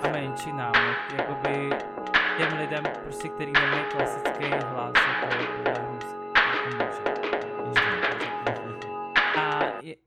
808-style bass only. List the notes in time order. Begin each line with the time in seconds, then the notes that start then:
0.05 F#1
0.92 E1
1.45 F#1
1.97 B1
2.50 C#2
2.77 E1
2.85 F#1
3.73 E1
4.25 F#1
4.78 B1
5.31 B1
5.66 F#1
6.54 E1
7.06 F#1
7.59 B1
8.11 B1
8.20 E1
8.47 F#1
9.34 E1